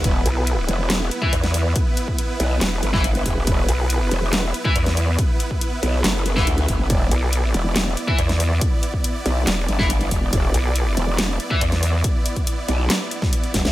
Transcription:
<<
  \new Staff \with { instrumentName = "Distorted electric guitar" } { \time 4/4 \key c \lydian \tempo 4 = 140 r2 r8. <e' b' e''>16 r4 | r2 r8. <e' b' e''>16 r4 | r2 r8. <e' b' e''>16 r4 | r2 r8. <e' b' e''>16 r4 |
r2 r8. <e' b' e''>16 r4 | r2 r8. <e' b' e''>16 r4 | r2 r8. <e' b' e''>16 r4 | r1 | }
  \new Staff \with { instrumentName = "Supersaw synth" } { \time 4/4 \key c \lydian << { b'1~ | b'1~ | b'1~ | b'1 |
d''1~ | d''1~ | d''1~ | d''1 | } \\ { <b e'>1~ | <b e'>1~ | <b e'>1~ | <b e'>1~ |
<b e'>1~ | <b e'>1~ | <b e'>1~ | <b e'>1 | } >> }
  \new Staff \with { instrumentName = "Wobble bass" } { \clef bass \time 4/4 \key c \lydian r8 b,,4 r4. e,4 | r2 e,,8 r4. | r8 b,,4 r4. e,4 | r1 |
r8 b,,4 r4. e,4 | r2 e,,8 r4. | r8 b,,4 r4. e,4 | r1 | }
  \new Staff \with { instrumentName = "Wobble bass" } { \clef bass \time 4/4 \key c \lydian e,,8 r4 e,,4 r4. | r4. b,,8 r8 g,,4 e,,8 | e,,8 r4 e,,4 r4. | r4. b,,8 fis,,4 d,8 fis,,8 |
e,,8 r4 e,,4 r4. | r4. b,,8 r8 g,,4 e,,8 | e,,8 r4 e,,4 r4. | r4. b,,8 r4. e,,16 d,16 | }
  \new DrumStaff \with { instrumentName = "Drums" } \drummode { \time 4/4 <hh bd>8 hh8 hh8 hh8 <hc hh sn>8 hh16 bd16 hh16 <hh sn>16 hho8 | <hh bd>8 hh16 bd16 hh8 hh8 <hc hh sn>8 hh16 <bd sn>16 hh16 hh16 <hho bd>8 | <hh bd>8 hh8 hh8 hh8 <hc hh sn>8 hh16 bd16 hh16 <hh sn>16 hho8 | <hh bd>8 hh16 bd16 hh8 hh8 <hc hh sn>8 hh16 <bd sn>16 hh16 hh16 <hho bd>8 |
<hh bd>8 hh8 hh8 hh8 <hc hh sn>8 hh16 bd16 hh16 <hh sn>16 hho8 | <hh bd>8 hh16 bd16 hh8 hh8 <hc hh sn>8 hh16 <bd sn>16 hh16 hh16 <hho bd>8 | <hh bd>8 hh8 hh8 hh8 <hc hh sn>8 hh16 bd16 hh16 <hh sn>16 hho8 | <hh bd>8 hh16 <hh bd>16 hh8 hh8 <hc hh sn>8 hh16 <bd sn>16 hh16 hh16 <hho bd sn>16 sn16 | }
>>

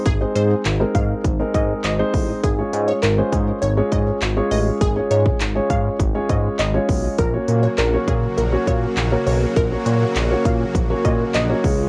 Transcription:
<<
  \new Staff \with { instrumentName = "Synth pluck" } { \time 4/4 \key ges \lydian \tempo 4 = 101 aes'8 c''8 r8 f''8. r16 ees''16 r16 ees''8. r16 | aes'8 r16 des''16 bes'8 aes'16 r16 des''8 ees''16 r8. ees''16 r16 | aes'8 des''8 r8 f''8. r16 ees''16 r16 ees''8. r16 | bes'8 r16 des''16 bes'8 aes'16 r16 bes'8 des''16 r8. des''16 r16 |
bes'8 des''8 r8 f''8. r16 ees''16 r16 ees''8. r16 | }
  \new Staff \with { instrumentName = "Grand piano" } { \time 4/4 \key ges \lydian r16 <aes c' ees' aes' c''>8. r16 <aes c' ees' aes' bes'>8. r16 <aes c' ees' aes' bes'>8. r16 <aes c' ees' aes' c''>8. | r16 <aes des' f' aes' des''>8. r16 <aes des' f' aes' c''>8. r16 <aes des' f' aes' des''>8. r16 <aes des' f' aes' des''>8. | r16 <aes des' f' aes' des''>8. r16 <aes des' f' aes' des''>8. r16 <aes des' f' aes' des''>8. r16 <aes des' f' aes' des''>8. | r16 <bes des' ges' bes' des''>8. r16 <bes des' ges' bes' des''>8. r16 <bes des' ges' bes' des''>8. r16 <bes des' ges' bes' des''>8. |
r16 <bes des' ges' bes' des''>8. r16 <bes des' ges' bes' des''>8. r16 <bes des' ges' bes' des''>8. r16 <bes des' ges' bes' des''>16 <aes des' f' aes' des''>8 | }
  \new Staff \with { instrumentName = "Supersaw synth" } { \clef bass \time 4/4 \key ges \lydian r1 | r1 | r1 | <des ges bes ges'>1~ |
<des ges bes ges'>2.~ <des ges bes ges'>8 <des f aes f'>8 | }
  \new Staff \with { instrumentName = "Analog synth bass" } { \clef bass \time 4/4 \key ges \lydian aes,,8 aes,8 aes,,8 aes,8 aes,,8 aes,8 aes,,8 a,,8 | aes,,8 aes,8 aes,,8 aes,8 aes,,8 aes,8 aes,,8 a,,8 | aes,,8 aes,8 aes,,8 aes,8 aes,,8 aes,8 aes,,8 ces,8 | bes,,8 bes,8 bes,,8 bes,8 bes,,8 bes,8 bes,,8 ces,8 |
bes,,8 bes,8 bes,,8 bes,8 bes,,8 bes,8 bes,,8 des,8 | }
  \new DrumStaff \with { instrumentName = "Drums" } \drummode { \time 4/4 <hh bd>8 hh8 <hc hh>8 <hh bd>8 <hh bd>8 <hh bd>8 <hc hh>8 <hho bd>8 | <hh bd>8 hh8 <hc hh>8 <hh bd>8 hh8 <hh bd>8 <hc hh>8 hho8 | <hh bd>8 hh16 bd16 <hc hh>8 <hh bd>8 <hh bd>8 <hh bd>8 <hc hh>8 <hho bd>8 | <hh bd>8 hh8 <hc hh>8 <hh bd>8 hh8 <hh bd>8 <hc hh>8 hho8 |
<hh bd>8 hh8 <hc hh>8 <hh bd>8 <hh bd>8 <hh bd>8 <hc hh>8 <hho bd>8 | }
>>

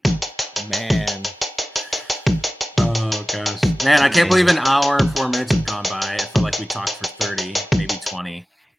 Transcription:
\new DrumStaff \with { instrumentName = "Drums" } \drummode { \time 4/4 \tempo 4 = 176 <hh bd>8 hh8 hh8 hh8 hh8 <hh bd>8 hh8 hh8 | hh8 hh8 hh8 hh8 hh8 <hh bd>8 hh8 hh8 | <hh bd>8 hh8 hh8 hh8 hh8 <hh bd>8 hh8 hh8 | hh8 hh8 hh8 hh8 hh8 <hh bd>8 hh8 hh8 |
<hh bd>8 hh8 hh8 hh8 hh8 <hh bd>8 hh8 hh8 | hh8 hh8 hh8 hh8 hh8 <hh bd>8 hh8 hh8 | }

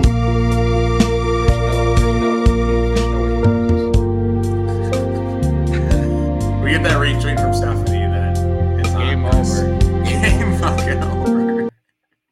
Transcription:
<<
  \new Staff \with { instrumentName = "String section" } { \time 4/4 \key g \minor \tempo 4 = 62 << { d'''1 | g'2 f'2 | g'1 | } \\ { <bes' f''>1 | <f bes>1 | <f c'>1 | } >> }
  \new Staff \with { instrumentName = "Tine electric piano" } { \time 4/4 \key g \minor << { r2. r8 <bes bes'>8~ | <bes bes'>8 r8 <c' c''>4 <d' d''>4. <f' f''>8~ | <f' f''>8 r2. <bes bes'>8 | } \\ { bes16 f'16 bes'16 f'16 bes'16 f'16 d''16 f'16 bes16 f'16 bes'16 f'16 bes'16 f'16 d''16 f'16 | <bes f' a'>4. r2 r8 | r4. <g c' f'>8. r4. r16 | } >> }
  \new Staff \with { instrumentName = "Fingered electric bass" } { \clef bass \time 4/4 \key g \minor bes,,4. bes,,8. r16 bes,,4 f,,8 | g,,4. d,4 g,,8 bes,,8 g,,8 | f,,8. f,,8. f,,8 f,,4. r8 | }
  \new DrumStaff \with { instrumentName = "Drums" } \drummode { \time 4/4 <hh bd>8 hh8 <hh sn>8 <hh bd>16 hh16 <hh bd>8 <hh bd>8 sn8 toml16 tomfh16 | <hh bd>8 hh8 <hh ss>8 hh16 hh16 <hh bd>8 hh8 <hh ss>16 hh16 <hh ss>8 | hh8 hh8 <hh ss>8 <hh bd>16 hh16 <hh bd>8 <hh bd>8 <hh ss>16 hh16 <hh ss>8 | }
>>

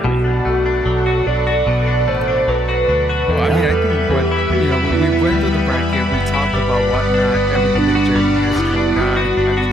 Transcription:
<<
  \new Staff \with { instrumentName = "String machine" } { \time 4/4 \key b \phrygian \tempo 4 = 74 << { b''1~ | b''1~ | b''1 | } \\ { <a' d'' fis''>1 | <g b' e''>1 | <g d'' fis''>1 | } >> }
  \new Staff \with { instrumentName = "Soft synth lead" } { \time 4/4 \key b \phrygian fis'4. d''4 c''8 b'4 | a'4 g'8 fis'8 e'4. r8 | b'4. d'4 e'8 fis'4 | }
  \new Staff \with { instrumentName = "Clean electric guitar" } { \time 4/4 \key b \phrygian b,16 d'16 a16 d'16 fis16 fis'16 d'16 fis'16 b,16 d'16 a16 d'16 fis16 fis'16 d'16 fis'16 | e,16 b16 g16 b16 e16 e'16 b16 e'16 e,16 b16 g16 b16 e16 e'16 b16 e'16 | g16 d'16 b16 d'16 b16 fis'16 d'16 fis'16 g16 d'16 b16 d'16 b16 fis'16 d'16 fis'16 | }
  \new Staff \with { instrumentName = "Fingered electric bass" } { \clef bass \time 4/4 \key b \phrygian b,,8 b,,8 b,,8 b,,8 b,,8 a,,8 b,,8 d,8 | e,8 e,8 e,8 e,8 e,8 d,8 e,8 fis,,8 | g,,8 g,,8 g,,8 g,,8 g,,8 fis,,8 g,,8 g,,8 | }
>>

